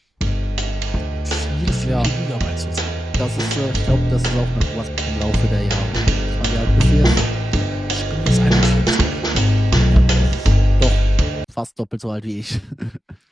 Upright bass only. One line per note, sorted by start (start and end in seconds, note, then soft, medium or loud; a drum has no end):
0.21 0.90 G1 medium
0.94 1.64 D2 medium
1.67 2.01 B1 medium
2.03 2.37 B2 medium
2.40 3.10 E2 medium
3.14 3.70 A1 medium
3.74 3.86 G1 medium
3.88 4.57 E1 medium
4.60 5.30 D2 medium
5.34 5.90 A1 medium
5.93 6.06 A1 medium
6.07 6.63 G1 medium
6.67 6.79 G#1 medium
6.80 7.14 B1 medium
7.17 7.51 A1 medium
7.53 8.23 G1 medium
8.26 8.82 B1 medium
8.86 muted upright bass stroke soft
8.99 9.33 D2 medium
9.35 9.70 G#1 medium
9.72 10.29 B1 medium
10.32 muted upright bass stroke soft
10.46 11.15 G1 medium
11.19 11.44 D2 medium